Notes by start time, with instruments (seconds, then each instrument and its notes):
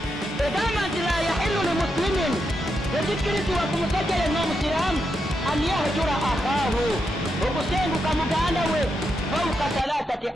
0.04 distorted electric guitar D3 A3 D4 F#4 A4, picked electric bass D3, kick, open hi-hat
0.21 distorted electric guitar D3 A3 D4 F#4 A4, snare
0.38 picked electric bass D2, distorted electric guitar D3 A3 D4 F#4 A4, kick, open hi-hat
0.56 distorted electric guitar D3 A3 D4 F#4 A4, snare
0.66 kick
0.73 picked electric bass D2, distorted electric guitar D3 A3 D4 F#4 A4, kick, open hi-hat
0.91 distorted electric guitar D3 A3 D4 F#4 A4, snare
1.08 picked electric bass A1, distorted electric guitar A2 E3 A3 C#4 E4, overdriven electric guitar E4 E5, kick, crash
1.26 picked electric bass A1, distorted electric guitar A2 E3 A3, snare
1.36 kick
1.44 picked electric bass A1, distorted electric guitar A2 E3 A3, overdriven electric guitar C#4 C#5, kick, ride
1.61 picked electric bass F#1, distorted electric guitar F#2 C#3 F#3 A3 C#4 F#4, snare
1.78 picked electric bass F#1, distorted electric guitar F#2 C#3 F#3, overdriven electric guitar C#4 C#5, kick, ride
1.96 picked electric bass E2, distorted electric guitar F#2 C#3 F#3, snare
2.07 kick
2.14 picked electric bass F#1, distorted electric guitar F#2 C#3 F#3, overdriven electric guitar C#4 C#5, kick, ride
2.32 picked electric bass D#2, distorted electric guitar F#2 C#3 F#3, snare
2.49 picked electric bass E1, distorted electric guitar E2 B2 E3 G#3 B3 E4, overdriven electric guitar E4 E5, kick, ride
2.68 picked electric bass E1, distorted electric guitar E2 B2 E3, overdriven electric guitar C#4 C#5, snare
2.76 kick
2.84 picked electric bass E1, distorted electric guitar E2 B2 E3, kick, ride
3.02 picked electric bass G1, distorted electric guitar G2 D3 G3 B3 D4, overdriven electric guitar D4 D5, snare
3.18 picked electric bass G1, distorted electric guitar G2 D3 G3, overdriven electric guitar E4 E5, kick, ride
3.36 picked electric bass B1, distorted electric guitar G2 D3 G3, overdriven electric guitar D4 D5, snare
3.47 kick
3.54 picked electric bass D2, distorted electric guitar G2 D3 G3, kick, ride
3.71 picked electric bass G1, distorted electric guitar G2 D3 G3, snare
3.88 picked electric bass A1, distorted electric guitar A2 E3 A3 C#4 E4, kick, ride
4.07 picked electric bass A1, distorted electric guitar A2 E3 A3, overdriven electric guitar F#4 F#5, snare
4.17 overdriven electric guitar E4 E5, kick
4.24 picked electric bass F1, distorted electric guitar A2 E3 A3, kick, ride
4.41 picked electric bass F#1, distorted electric guitar F#2 C#3 F#3 A3 C#4 F#4, overdriven electric guitar F#4 F#5, snare
4.60 picked electric bass F#1, distorted electric guitar F#2 C#3 F#3, overdriven electric guitar F#4 F#5, kick, ride
4.77 picked electric bass E2, distorted electric guitar F#2 C#3 F#3, overdriven electric guitar E4 E5, snare
4.88 kick
4.96 picked electric bass F#1, distorted electric guitar F#2 C#3 F#3, overdriven electric guitar E4 E5, kick, ride
5.13 picked electric bass D2, distorted electric guitar F#2 C#3 F#3, overdriven electric guitar F#4 F#5, snare
5.30 picked electric bass E1, distorted electric guitar E2 B2 E3 G#3 B3 E4, overdriven electric guitar E4, kick, ride
5.34 overdriven electric guitar E5
5.48 picked electric bass E1, distorted electric guitar E2 B2 E3, snare
5.58 kick
5.66 picked electric bass F#1, distorted electric guitar E2 B2 E3, kick, ride
5.82 picked electric bass G1, distorted electric guitar G2 D3 G3 B3 D4, overdriven electric guitar D4, snare
5.88 overdriven electric guitar D5
6.02 picked electric bass G1, distorted electric guitar G2 D3 G3, kick, ride
6.19 picked electric bass B1, distorted electric guitar G2 D3 G3, snare
6.29 kick
6.36 picked electric bass D2, distorted electric guitar G2 D3 G3, kick, ride
6.54 picked electric bass G1, distorted electric guitar G2 D3 G3, snare
6.70 picked electric bass A1, distorted electric guitar A2 E3 A3 C#4 E4, kick, crash
6.89 picked electric bass A1, distorted electric guitar A2 E3 A3, snare
6.99 kick
7.05 picked electric bass G#1, distorted electric guitar A2 E3 A3, kick, ride
7.23 picked electric bass F#1, distorted electric guitar F#2 C#3 F#3 A3 C#4 F#4, snare
7.41 picked electric bass F#1, distorted electric guitar F#2 C#3 F#3, kick, ride
7.59 picked electric bass E2, distorted electric guitar F#2 C#3 F#3, snare
7.69 kick
7.77 picked electric bass F#1, distorted electric guitar F#2 C#3 F#3, kick, ride
7.94 picked electric bass F#1, distorted electric guitar F#2 C#3 F#3, snare
8.11 picked electric bass E1, distorted electric guitar E2 B2 E3 G#3 B3 E4, kick, ride
8.28 picked electric bass E1, distorted electric guitar E2 B2 E3, snare
8.39 kick
8.45 picked electric bass E1, distorted electric guitar E2 B2 E3, kick, ride
8.63 picked electric bass G1, distorted electric guitar G2 D3 G3 B3 D4, snare
8.81 picked electric bass G1, distorted electric guitar G2 D3 G3, kick, ride
8.99 picked electric bass B1, distorted electric guitar G2 D3 G3, snare
9.09 kick
9.16 picked electric bass D2, distorted electric guitar G2 D3 G3, kick, ride
9.34 picked electric bass G1, distorted electric guitar G2 D3 G3, snare
9.51 picked electric bass A1, distorted electric guitar A2 E3 A3 C#4 E4, overdriven electric guitar A3 A4, kick, ride
9.68 picked electric bass A1, distorted electric guitar A2 E3 A3, overdriven electric guitar B3 B4, snare
9.79 kick